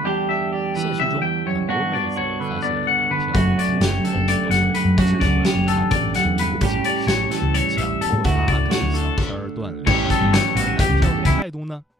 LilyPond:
<<
  \new Staff \with { instrumentName = "Clean electric guitar" } { \time 7/8 \key d \major \tempo 4 = 129 g'8 e''8 d''8 b'8 e''8 g''8 cis''8 | fis'8 d''8 cis''8 b'8 d''8 fis''8 b'8 | fis'8 d''8 cis''8 a'8 d''8 fis''8 b'8 | fis'8 d''8 cis''8 a'8 d''8 fis''8 b'8 |
g'8 d''8 cis''8 a'8 cis''8 e''8 a'8 | fis'8 d''8 cis''8 a'8 r4. | cis''8 a'8 cis''8 fis'8 g'8 a'8 e'8 | }
  \new Staff \with { instrumentName = "Clean electric guitar" } { \time 7/8 \key d \major << { <g d' g'>8 d'8 g'2~ g'8 | <b d' fis'>8 d'8 fis'4 b4. | <a cis' fis'>8 cis'8 g'4 a4. | <a cis' fis'>8 cis'8 g'2~ g'8 |
<g cis' g'>8 cis'8 g'4 g4. | <a e' fis'>8 e'8 fis'4 r4. | <e g cis' g'>8 g'4 b16 cis'16 g'4 cis'8 | } \\ { <e, d>4. e8 d,8 e,8 fis,8 | g,4. d4. d8 | fis,4. d4. fis,8 | fis,4. d8 e,8 fis,8 g,8 |
a,4. e4. e,8 | d,4. d2 | a,4 e4. e,4 | } >> }
  \new Staff \with { instrumentName = "Fingered electric bass" } { \clef bass \time 7/8 \key d \major r2. r8 | r2. r8 | fis,,8 r8 fis,,8 r16 fis,,8 r16 fis,,8 r16 fis,16~ | fis,8 cis,8 r16 fis,,8. a,,8. e,8. |
a,,8 r8 a,,8 r16 cis,8 r16 a,,8 r16 a,16 | d,8 cis,8 r16 d,8. r4. | a,,8 r16 g,,8 r16 a,,8 r16 cis,8 r16 cis,16 r16 | }
  \new DrumStaff \with { instrumentName = "Drums" } \drummode { \time 7/8 r4 r4 r4. | r4 r4 r4. | <hh bd>8 hh8 <hh sn>8 hh8 hh8 <hh sn>8 hh8 | <hh bd>8 <hh bd sn>8 <hh sn>8 hh8 <hh bd>8 <hh sn>8 hh8 |
<hh bd>8 hh8 <hh sn>8 <hh sn>8 hh8 hh8 hh8 | <hh bd>8 <hh bd>8 <hh sn>8 hh8 <cymc bd>4. | <cymc bd>8 <hh bd sn>8 <hh sn>8 hh8 <hh bd sn>8 <hh bd>8 <hh bd sn>8 | }
>>